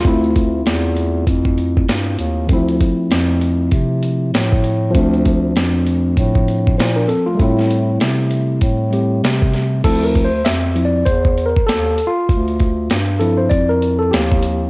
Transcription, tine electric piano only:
0.01 2.45 A3 medium
0.01 2.44 F4 medium
0.05 2.46 C4 medium
0.05 2.47 E4 medium
2.47 2.56 E3 medium
2.47 4.90 A3 medium
2.51 4.89 F3 medium
2.51 4.91 C4 medium
2.51 4.92 E4 medium
4.90 7.33 F3 medium
4.90 6.74 A3 medium
4.95 6.75 C4 medium
4.95 6.76 D4 medium
6.78 6.96 E4 soft
6.78 6.96 C5 medium
6.96 7.08 D4 medium
6.96 7.08 A#4 medium
7.08 7.26 C4 medium
7.08 7.26 A4 medium
7.26 7.36 A3 soft
7.26 7.56 F4 medium
7.35 8.87 G3 medium
7.35 8.88 A3 medium
7.39 8.89 C4 medium
7.39 8.90 E4 medium
8.90 9.83 G3 medium
8.90 9.84 A3 soft
8.90 9.83 C4 soft
8.90 9.85 G4 medium
9.84 10.27 F3 soft
9.84 10.28 C4 soft
9.84 10.28 E4 medium
9.84 10.05 A4 loud
10.04 10.26 A#4 medium
10.25 10.46 C5 medium
10.45 10.83 E5 medium
10.75 11.03 F3 soft
10.75 11.03 C4 soft
10.75 11.03 E4 soft
10.85 11.07 D5 medium
11.06 11.48 C5 medium
11.46 11.66 A#4 medium
11.67 12.09 A4 medium
12.07 12.96 F4 medium
13.19 14.70 F3 soft
13.19 14.70 C4 soft
13.19 14.70 E4 medium
13.19 13.37 A4 medium
13.38 13.50 C5 medium
13.50 13.70 D5 medium
13.69 14.01 A#4 medium
13.99 14.12 A4 medium
14.11 14.70 G4 medium

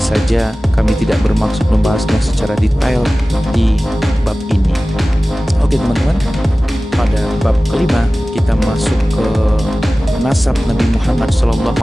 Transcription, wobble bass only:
0.00 0.14 G#1 loud
0.16 0.27 G#1 loud
0.78 1.11 G#1 medium
1.12 1.59 G#1 medium
1.61 2.07 G#1 loud
2.09 2.21 G#1 loud
2.23 2.45 F#1 loud
2.71 3.04 F#1 medium
3.30 3.53 G#1 medium
3.54 4.01 G#1 loud
4.03 4.14 G#1 loud
4.65 4.98 G#1 loud
4.99 5.46 G#1 medium
5.48 5.94 G#1 medium
5.96 6.08 G#1 loud
6.10 6.32 F#1 loud
6.34 6.67 G#1 loud
6.93 7.40 G#1 loud
7.41 7.88 G#1 loud
7.90 8.01 G#1 loud
8.52 8.85 G#1 medium
8.87 9.33 G#1 loud
9.35 9.82 G#1 medium
9.83 9.95 G#1 loud
9.97 10.19 F#1 loud
10.45 10.78 F#1 loud
11.04 11.27 G#1 medium
11.28 11.75 G#1 loud
11.77 11.81 G#1 loud

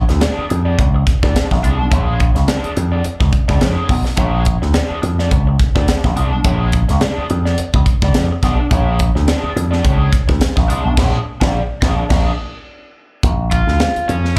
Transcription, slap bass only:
0.10 0.20 D2 medium
0.38 muted slap bass stroke soft
0.51 0.75 F2 loud
0.79 1.03 C#2 medium
1.23 1.34 D2 medium
1.51 1.62 A#1 medium
1.65 1.80 C2 loud
1.80 1.90 B1 medium
1.92 2.30 A#1 loud
2.36 2.46 C#2 medium
2.64 muted slap bass stroke soft
2.77 3.01 F2 loud
3.05 muted slap bass stroke soft
3.21 3.32 C#2 medium
3.49 3.60 C#2 medium
3.61 3.75 F2 loud
3.90 4.03 B1 medium
4.17 4.56 A#1 loud
4.62 4.73 D2 medium
4.90 muted slap bass stroke soft
5.03 5.27 F2 medium
5.31 5.56 C#2 loud
5.76 5.87 D2 medium
6.04 6.15 A#1 medium
6.16 6.33 C2 medium
6.33 6.43 B1 medium
6.45 6.83 A#1 loud
6.90 7.00 C#2 medium
7.18 muted slap bass stroke medium
7.30 7.54 F2 loud
7.58 muted slap bass stroke soft
7.74 7.85 C#2 loud
8.03 8.13 C#2 medium
8.15 8.28 F2 medium
8.43 8.57 B1 loud
8.71 9.09 A#1 loud
9.16 9.26 D2 medium
9.43 muted slap bass stroke soft
9.56 9.81 F2 loud
9.84 10.09 C#2 medium
10.29 10.39 D2 medium
10.57 10.70 A#1 medium
10.70 10.83 C2 loud
10.85 10.96 B1 medium
10.98 11.17 A#1 loud
11.41 11.60 A#1 loud
11.82 12.02 A#1 loud
12.11 12.30 A#1 loud
13.24 13.62 A#1 loud
13.67 13.78 D2 medium
13.96 muted slap bass stroke soft
14.09 14.33 F2 medium

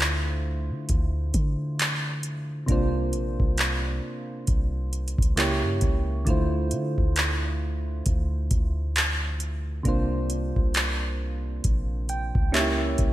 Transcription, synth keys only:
0.00 2.64 D3 medium
0.00 2.64 A3 medium
0.00 2.65 E4 medium
0.00 2.66 F4 medium
0.00 2.66 C5 medium
2.66 5.32 C3 medium
2.66 5.33 A#3 medium
2.66 5.34 D4 medium
2.71 5.34 F4 medium
2.71 5.35 C5 medium
5.36 6.26 C#3 medium
5.36 6.27 A#3 medium
5.36 6.26 E4 medium
5.36 6.27 G4 medium
5.36 6.28 C#5 medium
6.25 9.80 D3 medium
6.25 9.81 A3 medium
6.25 9.81 E4 medium
6.25 9.82 F4 medium
6.30 9.83 C5 medium
9.83 12.49 C3 medium
9.83 12.50 A#3 medium
9.83 12.50 D4 medium
9.83 12.51 F4 medium
9.89 12.52 C5 medium
12.09 12.51 G5 medium
12.52 13.13 A#3 medium
12.52 13.13 C#4 medium
12.52 12.61 D#4 medium
12.52 13.13 G4 medium
12.52 13.13 C#5 medium
12.52 13.13 E5 medium
12.60 13.13 E4 medium

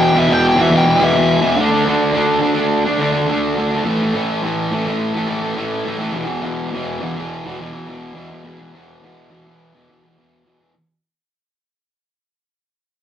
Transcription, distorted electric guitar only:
0.00 0.12 E2 medium
0.00 0.13 B2 loud
0.00 0.15 E3 loud
0.13 0.57 E2 medium
0.13 0.31 B2 medium
0.13 0.27 E3 medium
0.28 0.58 B2 medium
0.28 0.55 E3 medium
0.56 0.71 B2 medium
0.56 0.72 E3 medium
0.70 0.95 E2 medium
0.70 0.86 B2 medium
0.70 0.82 E3 medium
0.84 0.98 B2 medium
0.84 0.99 E3 medium
0.97 1.41 E2 loud
0.97 1.16 B2 loud
0.97 1.12 E3 loud
1.14 1.44 B2 medium
1.14 1.40 E3 medium
1.41 1.55 E3 medium
1.46 1.56 B2 medium
1.56 1.84 D3 medium
1.56 1.74 A3 medium
1.61 1.69 D4 medium
1.70 1.87 A3 medium
1.70 1.87 D4 medium
1.85 2.12 D3 medium
1.85 2.15 A3 medium
1.85 2.16 D4 medium
2.13 2.39 D3 medium
2.13 2.42 A3 loud
2.17 2.43 D4 loud
2.40 2.84 D3 medium
2.40 2.58 A3 medium
2.40 2.53 D4 medium
2.55 2.84 D4 medium
2.59 2.87 A3 medium
2.85 2.98 A3 medium
2.85 3.00 D4 medium
2.97 3.26 D3 medium
2.97 3.14 A3 medium
2.97 3.11 D4 medium
3.12 3.28 A3 medium
3.12 3.30 D4 medium
3.27 3.54 D3 medium
3.27 3.57 A3 loud
3.31 3.59 D4 loud
3.55 3.83 D3 medium
3.55 3.74 A3 medium
3.60 3.70 D4 medium
3.71 3.83 D4 medium
3.75 3.85 A3 medium
3.84 4.12 A2 loud
3.84 4.03 E3 loud
3.84 3.98 A3 loud
4.00 4.15 E3 medium
4.00 4.16 A3 medium
4.14 4.41 A2 medium
4.14 4.44 E3 medium
4.14 4.45 A3 medium
4.43 4.69 A2 medium
4.43 4.73 E3 loud
4.43 4.73 A3 loud
4.71 5.14 A2 medium
4.71 4.88 E3 medium
4.71 4.85 A3 medium
4.86 5.17 E3 medium
4.86 5.13 A3 medium
5.14 5.28 E3 medium
5.14 5.29 A3 medium
5.27 5.53 A2 medium
5.27 5.45 E3 medium
5.27 5.40 A3 medium
5.41 5.56 E3 medium
5.41 5.57 A3 medium
5.55 5.84 A2 medium
5.55 5.86 E3 loud
5.55 5.87 A3 loud
5.85 6.12 A2 medium
5.85 6.02 E3 medium
5.85 5.98 A3 medium
5.99 6.15 E3 medium
5.99 6.12 A3 medium
6.12 6.42 E2 medium
6.12 6.29 B2 loud
6.12 6.26 E3 loud
6.26 6.43 B2 medium
6.26 6.45 E3 medium
6.42 6.71 E2 medium
6.42 6.72 B2 medium
6.42 6.74 E3 medium
6.71 6.99 E2 loud
6.71 7.00 B2 loud
6.71 7.02 E3 loud
6.99 7.59 E2 medium
6.99 7.18 B2 medium
6.99 7.15 E3 medium
7.16 7.47 B2 medium
7.16 7.45 E3 medium
7.46 7.60 B2 medium
7.46 7.62 E3 medium
7.60 7.87 E2 medium
7.60 7.75 B2 medium
7.60 7.72 E3 medium
7.73 7.87 B2 medium
7.73 7.89 E3 medium
7.87 8.13 E2 medium
7.87 8.14 B2 loud
7.87 8.17 E3 loud
8.14 8.42 E2 medium
8.14 8.32 B2 medium
8.14 8.28 E3 medium
8.29 8.43 B2 medium
8.29 8.45 E3 medium
8.43 8.72 E2 medium
8.43 8.59 B2 loud
8.43 8.57 E3 medium
8.58 8.73 B2 medium
8.58 8.74 E3 medium
8.73 9.01 E2 medium
8.73 9.03 B2 medium
8.73 9.04 E3 medium
9.02 9.28 E2 medium
9.02 9.29 B2 loud
9.02 9.31 E3 loud
9.29 9.73 E2 medium
9.29 9.46 B2 medium
9.29 9.43 E3 medium
9.44 9.76 B2 medium
9.44 9.72 E3 medium
9.74 9.89 B2 medium
9.74 9.90 E3 medium
9.89 10.15 E2 medium
9.89 10.05 B2 medium
9.89 10.01 E3 medium
10.03 10.18 E3 medium
10.07 10.17 B2 medium
10.17 10.43 E2 medium
10.17 10.45 B2 loud
10.17 10.46 E3 loud
10.44 10.72 E2 medium
10.44 10.61 B2 medium
10.44 10.58 E3 medium
10.59 10.73 B2 medium
10.59 10.72 E3 medium

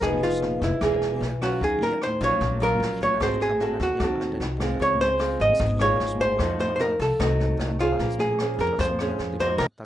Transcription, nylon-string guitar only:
0.02 0.79 F3 medium
0.02 0.78 B3 medium
0.02 0.78 D#4 medium
0.02 0.78 G#4 medium
0.82 1.59 E3 medium
0.82 1.21 A#3 medium
0.82 1.21 D4 medium
0.82 1.21 G#4 medium
1.42 1.98 F#3 medium
1.42 1.98 C#4 medium
1.42 1.99 F4 medium
1.61 2.38 D#3 medium
2.21 2.57 F#3 medium
2.21 2.58 C#4 medium
2.21 2.58 F4 medium
2.40 3.18 A#2 medium
2.60 3.19 F#3 medium
2.60 3.19 C#4 medium
2.60 3.19 F4 medium
3.20 3.98 G#3 medium
3.20 3.46 C4 medium
3.20 3.46 F#4 medium
3.20 3.46 A4 medium
3.61 3.86 C4 medium
3.61 3.86 F#4 medium
3.61 3.87 A4 medium
4.02 4.79 D#3 medium
4.02 4.41 C4 medium
4.02 4.41 F#4 medium
4.02 4.41 A4 medium
4.61 5.18 G#3 medium
4.61 5.19 C4 medium
4.61 5.19 F4 medium
4.79 5.58 C#3 medium
5.19 5.59 G#3 medium
5.19 5.59 C4 medium
5.19 5.60 F4 medium
5.60 6.38 G#2 medium
5.80 6.37 G#3 medium
5.80 6.37 F4 medium
6.40 7.18 F3 medium
6.40 6.94 A3 medium
6.40 6.94 D#4 medium
6.40 6.94 F#4 medium
7.19 7.97 C3 medium
7.19 7.76 A3 medium
7.19 7.76 D#4 medium
7.19 7.77 F#4 medium
7.80 8.36 C#4 medium
7.80 8.37 G#4 medium
7.80 8.37 C5 medium
8.01 8.78 A#3 medium
8.41 8.80 C#4 medium
8.41 8.80 G#4 medium
8.41 8.80 C5 medium
8.81 9.58 F3 medium
9.01 9.37 C#4 medium
9.01 9.37 G#4 medium
9.01 9.37 C5 medium
9.41 9.67 A#3 medium
9.41 9.67 D#4 medium
9.41 9.67 F#4 medium
9.60 9.67 C3 soft

